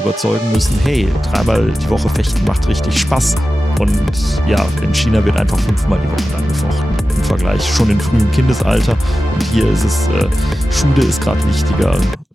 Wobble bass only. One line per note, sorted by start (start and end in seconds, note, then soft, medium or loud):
0.55 1.14 D2 loud
1.46 1.65 D2 medium
1.66 2.05 D2 loud
2.27 2.45 A1 loud
2.87 3.15 D2 loud
3.16 3.35 A1 loud
3.77 4.36 D2 loud
4.68 4.87 D2 loud
4.88 5.27 D2 loud
5.49 5.67 A1 loud
6.29 6.68 D2 loud
6.90 6.97 A1 loud
6.99 7.58 D2 medium
7.90 8.09 D2 loud
8.10 8.49 D2 loud
8.71 8.89 A1 loud
9.31 9.59 D2 loud
9.61 9.79 A1 loud
10.21 10.80 D2 loud
11.13 11.31 D2 loud
11.33 11.71 D2 loud
11.93 12.11 A1 loud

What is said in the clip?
überzeugen müssen, hey, dreimal die Woche fechten macht richtig Spaß. Und ja, in China wird einfach fünfmal die Woche dann gefochten. Im Vergleich schon in frühem Kindesalter. Und hier ist es, äh, Schule ist gerade wichtiger,